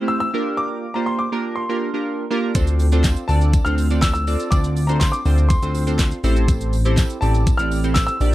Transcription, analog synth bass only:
0, 0, Header, 1, 2, 480
1, 0, Start_track
1, 0, Key_signature, -1, "minor"
1, 0, Tempo, 491803
1, 570, Time_signature, 4, 2, 24, 8
1, 8141, End_track
2, 0, Start_track
2, 0, Title_t, "Analog synth bass"
2, 0, Program_c, 0, 38
2, 2489, Note_on_c, 0, 38, 111
2, 3082, Note_off_c, 0, 38, 0
2, 3208, Note_on_c, 0, 38, 97
2, 3505, Note_off_c, 0, 38, 0
2, 3568, Note_on_c, 0, 38, 92
2, 4260, Note_off_c, 0, 38, 0
2, 4408, Note_on_c, 0, 38, 120
2, 5001, Note_off_c, 0, 38, 0
2, 5128, Note_on_c, 0, 38, 96
2, 5425, Note_off_c, 0, 38, 0
2, 5489, Note_on_c, 0, 38, 91
2, 5983, Note_off_c, 0, 38, 0
2, 6087, Note_on_c, 0, 33, 114
2, 6878, Note_off_c, 0, 33, 0
2, 7048, Note_on_c, 0, 33, 101
2, 7345, Note_off_c, 0, 33, 0
2, 7408, Note_on_c, 0, 33, 92
2, 7903, Note_off_c, 0, 33, 0
2, 8007, Note_on_c, 0, 34, 109
2, 8141, Note_off_c, 0, 34, 0
2, 8141, End_track
0, 0, End_of_file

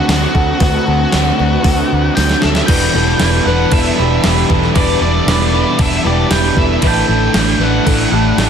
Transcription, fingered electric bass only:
0, 0, Header, 1, 2, 480
1, 0, Start_track
1, 0, Key_signature, 1, "minor"
1, 0, Tempo, 519031
1, 565, Time_signature, 4, 2, 24, 8
1, 7857, End_track
2, 0, Start_track
2, 0, Title_t, "Fingered electric bass"
2, 0, Program_c, 0, 33
2, 77, Note_on_c, 0, 38, 81
2, 231, Note_off_c, 0, 38, 0
2, 320, Note_on_c, 0, 38, 88
2, 473, Note_off_c, 0, 38, 0
2, 557, Note_on_c, 0, 38, 93
2, 711, Note_off_c, 0, 38, 0
2, 811, Note_on_c, 0, 38, 90
2, 961, Note_off_c, 0, 38, 0
2, 1052, Note_on_c, 0, 38, 90
2, 1201, Note_off_c, 0, 38, 0
2, 1292, Note_on_c, 0, 38, 86
2, 1441, Note_off_c, 0, 38, 0
2, 1517, Note_on_c, 0, 38, 87
2, 1671, Note_off_c, 0, 38, 0
2, 1780, Note_on_c, 0, 38, 88
2, 1927, Note_off_c, 0, 38, 0
2, 2009, Note_on_c, 0, 38, 89
2, 2159, Note_off_c, 0, 38, 0
2, 2256, Note_on_c, 0, 38, 90
2, 2404, Note_off_c, 0, 38, 0
2, 2484, Note_on_c, 0, 28, 94
2, 2651, Note_off_c, 0, 28, 0
2, 2726, Note_on_c, 0, 28, 90
2, 2892, Note_off_c, 0, 28, 0
2, 2964, Note_on_c, 0, 28, 95
2, 3131, Note_off_c, 0, 28, 0
2, 3197, Note_on_c, 0, 28, 92
2, 3366, Note_off_c, 0, 28, 0
2, 3440, Note_on_c, 0, 28, 81
2, 3608, Note_off_c, 0, 28, 0
2, 3692, Note_on_c, 0, 28, 92
2, 3856, Note_off_c, 0, 28, 0
2, 3929, Note_on_c, 0, 28, 91
2, 4094, Note_off_c, 0, 28, 0
2, 4161, Note_on_c, 0, 28, 94
2, 4329, Note_off_c, 0, 28, 0
2, 4399, Note_on_c, 0, 28, 91
2, 4567, Note_off_c, 0, 28, 0
2, 4629, Note_on_c, 0, 28, 89
2, 4801, Note_off_c, 0, 28, 0
2, 4870, Note_on_c, 0, 28, 93
2, 5209, Note_off_c, 0, 28, 0
2, 5354, Note_on_c, 0, 28, 85
2, 5524, Note_off_c, 0, 28, 0
2, 5591, Note_on_c, 0, 28, 88
2, 5762, Note_off_c, 0, 28, 0
2, 5832, Note_on_c, 0, 28, 90
2, 6003, Note_off_c, 0, 28, 0
2, 6072, Note_on_c, 0, 28, 96
2, 6243, Note_off_c, 0, 28, 0
2, 6315, Note_on_c, 0, 33, 94
2, 6485, Note_off_c, 0, 33, 0
2, 6555, Note_on_c, 0, 33, 91
2, 6725, Note_off_c, 0, 33, 0
2, 6796, Note_on_c, 0, 33, 97
2, 6966, Note_off_c, 0, 33, 0
2, 7022, Note_on_c, 0, 33, 94
2, 7196, Note_off_c, 0, 33, 0
2, 7275, Note_on_c, 0, 33, 87
2, 7445, Note_off_c, 0, 33, 0
2, 7507, Note_on_c, 0, 33, 88
2, 7680, Note_off_c, 0, 33, 0
2, 7746, Note_on_c, 0, 33, 88
2, 7857, Note_off_c, 0, 33, 0
2, 7857, End_track
0, 0, End_of_file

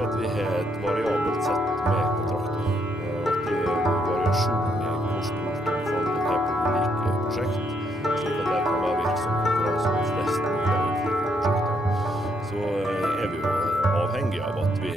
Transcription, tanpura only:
0, 0, Header, 1, 2, 480
1, 0, Start_track
1, 0, Tempo, 399467
1, 776, Time_signature, 3, 2, 24, 8
1, 17954, End_track
2, 0, Start_track
2, 0, Title_t, "Tanpura"
2, 0, Program_c, 0, 104
2, 0, Note_on_c, 0, 38, 50
2, 0, Note_on_c, 0, 45, 57
2, 0, Note_on_c, 0, 50, 52
2, 312, Note_off_c, 0, 50, 0
2, 312, Note_on_c, 0, 50, 49
2, 1050, Note_off_c, 0, 50, 0
2, 1050, Note_on_c, 0, 50, 53
2, 1798, Note_off_c, 0, 38, 0
2, 1803, Note_on_c, 0, 38, 53
2, 2223, Note_off_c, 0, 45, 0
2, 2227, Note_on_c, 0, 45, 58
2, 2977, Note_off_c, 0, 50, 0
2, 2977, Note_on_c, 0, 50, 54
2, 3710, Note_off_c, 0, 50, 0
2, 3710, Note_on_c, 0, 50, 54
2, 4437, Note_off_c, 0, 38, 0
2, 4441, Note_on_c, 0, 38, 54
2, 5184, Note_off_c, 0, 45, 0
2, 5189, Note_on_c, 0, 45, 60
2, 5927, Note_off_c, 0, 50, 0
2, 5927, Note_on_c, 0, 50, 58
2, 6654, Note_off_c, 0, 50, 0
2, 6654, Note_on_c, 0, 50, 54
2, 7399, Note_off_c, 0, 38, 0
2, 7404, Note_on_c, 0, 38, 59
2, 8148, Note_off_c, 0, 45, 0
2, 8153, Note_on_c, 0, 45, 52
2, 8881, Note_off_c, 0, 50, 0
2, 8881, Note_on_c, 0, 50, 59
2, 9622, Note_off_c, 0, 50, 0
2, 9622, Note_on_c, 0, 50, 63
2, 10366, Note_off_c, 0, 38, 0
2, 10371, Note_on_c, 0, 38, 57
2, 11098, Note_off_c, 0, 45, 0
2, 11103, Note_on_c, 0, 45, 62
2, 11829, Note_off_c, 0, 50, 0
2, 11829, Note_on_c, 0, 50, 61
2, 12577, Note_off_c, 0, 50, 0
2, 12577, Note_on_c, 0, 50, 58
2, 13312, Note_off_c, 0, 38, 0
2, 13317, Note_on_c, 0, 38, 56
2, 13732, Note_off_c, 0, 45, 0
2, 13736, Note_on_c, 0, 45, 57
2, 14499, Note_off_c, 0, 50, 0
2, 14499, Note_on_c, 0, 50, 51
2, 15236, Note_off_c, 0, 50, 0
2, 15236, Note_on_c, 0, 50, 54
2, 15980, Note_off_c, 0, 38, 0
2, 15985, Note_on_c, 0, 38, 54
2, 16708, Note_off_c, 0, 45, 0
2, 16713, Note_on_c, 0, 45, 52
2, 17435, Note_off_c, 0, 50, 0
2, 17435, Note_on_c, 0, 50, 54
2, 17954, Note_off_c, 0, 38, 0
2, 17954, Note_off_c, 0, 45, 0
2, 17954, Note_off_c, 0, 50, 0
2, 17954, End_track
0, 0, End_of_file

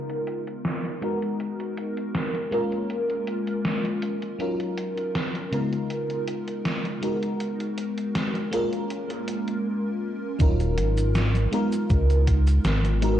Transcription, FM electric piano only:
0, 0, Header, 1, 2, 480
1, 0, Start_track
1, 0, Key_signature, -6, "minor"
1, 0, Tempo, 750000
1, 897, Time_signature, 4, 2, 24, 8
1, 8445, End_track
2, 0, Start_track
2, 0, Title_t, "FM electric piano"
2, 0, Program_c, 0, 5
2, 0, Control_c, 0, 64, 127
2, 0, Note_on_c, 0, 49, 75
2, 0, Note_on_c, 0, 56, 68
2, 0, Note_on_c, 0, 59, 68
2, 0, Note_on_c, 0, 63, 69
2, 0, Note_on_c, 0, 65, 68
2, 0, Note_on_c, 0, 70, 81
2, 607, Note_off_c, 0, 49, 0
2, 609, Note_off_c, 0, 56, 0
2, 611, Note_off_c, 0, 59, 0
2, 613, Note_off_c, 0, 63, 0
2, 615, Note_off_c, 0, 65, 0
2, 617, Note_off_c, 0, 70, 0
2, 647, Note_on_c, 0, 56, 75
2, 652, Note_on_c, 0, 59, 69
2, 656, Note_on_c, 0, 63, 68
2, 661, Note_on_c, 0, 66, 71
2, 665, Control_c, 0, 64, 0
2, 666, Note_on_c, 0, 70, 84
2, 772, Control_c, 0, 64, 127
2, 1566, Note_off_c, 0, 56, 0
2, 1569, Note_off_c, 0, 59, 0
2, 1571, Note_off_c, 0, 63, 0
2, 1574, Note_off_c, 0, 66, 0
2, 1576, Note_off_c, 0, 70, 0
2, 1606, Note_on_c, 0, 56, 89
2, 1612, Note_on_c, 0, 58, 80
2, 1616, Note_on_c, 0, 61, 78
2, 1621, Note_on_c, 0, 65, 81
2, 1624, Control_c, 0, 64, 0
2, 1625, Note_on_c, 0, 70, 94
2, 1737, Control_c, 0, 64, 127
2, 2766, Note_off_c, 0, 56, 0
2, 2769, Note_off_c, 0, 58, 0
2, 2771, Note_off_c, 0, 61, 0
2, 2774, Note_off_c, 0, 65, 0
2, 2776, Note_off_c, 0, 70, 0
2, 2806, Note_on_c, 0, 54, 79
2, 2811, Note_on_c, 0, 61, 69
2, 2816, Note_on_c, 0, 63, 71
2, 2821, Note_on_c, 0, 65, 72
2, 2825, Note_on_c, 0, 70, 87
2, 2826, Control_c, 0, 64, 0
2, 2956, Control_c, 0, 64, 127
2, 3486, Note_off_c, 0, 54, 0
2, 3489, Note_off_c, 0, 61, 0
2, 3491, Note_off_c, 0, 63, 0
2, 3494, Note_off_c, 0, 65, 0
2, 3496, Note_off_c, 0, 70, 0
2, 3528, Note_on_c, 0, 49, 76
2, 3531, Note_on_c, 0, 56, 72
2, 3535, Note_on_c, 0, 59, 69
2, 3539, Note_on_c, 0, 63, 72
2, 3542, Note_on_c, 0, 65, 70
2, 3544, Control_c, 0, 64, 0
2, 3546, Note_on_c, 0, 70, 82
2, 3672, Control_c, 0, 64, 127
2, 4447, Note_off_c, 0, 49, 0
2, 4449, Note_off_c, 0, 56, 0
2, 4450, Note_off_c, 0, 59, 0
2, 4453, Note_off_c, 0, 63, 0
2, 4454, Note_off_c, 0, 65, 0
2, 4456, Note_off_c, 0, 70, 0
2, 4486, Note_on_c, 0, 56, 78
2, 4491, Note_on_c, 0, 59, 70
2, 4496, Note_on_c, 0, 63, 72
2, 4501, Note_on_c, 0, 66, 71
2, 4503, Control_c, 0, 64, 0
2, 4506, Note_on_c, 0, 70, 84
2, 4627, Control_c, 0, 64, 127
2, 5406, Note_off_c, 0, 56, 0
2, 5409, Note_off_c, 0, 59, 0
2, 5411, Note_off_c, 0, 63, 0
2, 5413, Note_off_c, 0, 66, 0
2, 5416, Note_off_c, 0, 70, 0
2, 5448, Note_on_c, 0, 56, 88
2, 5452, Note_on_c, 0, 58, 83
2, 5457, Note_on_c, 0, 61, 80
2, 5462, Note_on_c, 0, 65, 80
2, 5466, Control_c, 0, 64, 0
2, 5466, Note_on_c, 0, 70, 99
2, 5571, Control_c, 0, 64, 127
2, 6172, Note_off_c, 0, 56, 0
2, 6174, Note_off_c, 0, 58, 0
2, 6177, Note_off_c, 0, 61, 0
2, 6179, Note_off_c, 0, 65, 0
2, 6181, Note_off_c, 0, 70, 0
2, 6647, Note_on_c, 0, 54, 80
2, 6652, Note_on_c, 0, 61, 74
2, 6657, Note_on_c, 0, 63, 76
2, 6661, Note_on_c, 0, 65, 74
2, 6664, Control_c, 0, 64, 0
2, 6666, Note_on_c, 0, 70, 88
2, 6795, Control_c, 0, 64, 127
2, 7327, Note_off_c, 0, 54, 0
2, 7329, Note_off_c, 0, 61, 0
2, 7331, Note_off_c, 0, 63, 0
2, 7334, Note_off_c, 0, 65, 0
2, 7336, Note_off_c, 0, 70, 0
2, 7367, Note_on_c, 0, 56, 82
2, 7372, Note_on_c, 0, 59, 76
2, 7377, Note_on_c, 0, 63, 73
2, 7382, Note_on_c, 0, 65, 76
2, 7385, Control_c, 0, 64, 0
2, 7386, Note_on_c, 0, 70, 89
2, 7485, Control_c, 0, 64, 127
2, 8287, Note_off_c, 0, 56, 0
2, 8289, Note_off_c, 0, 59, 0
2, 8292, Note_off_c, 0, 63, 0
2, 8294, Note_off_c, 0, 65, 0
2, 8296, Note_off_c, 0, 70, 0
2, 8328, Note_on_c, 0, 56, 82
2, 8332, Note_on_c, 0, 59, 75
2, 8337, Note_on_c, 0, 63, 74
2, 8343, Note_on_c, 0, 66, 75
2, 8346, Control_c, 0, 64, 0
2, 8347, Note_on_c, 0, 70, 89
2, 8445, Note_off_c, 0, 56, 0
2, 8445, Note_off_c, 0, 59, 0
2, 8445, Note_off_c, 0, 63, 0
2, 8445, Note_off_c, 0, 66, 0
2, 8445, Note_off_c, 0, 70, 0
2, 8445, End_track
0, 0, End_of_file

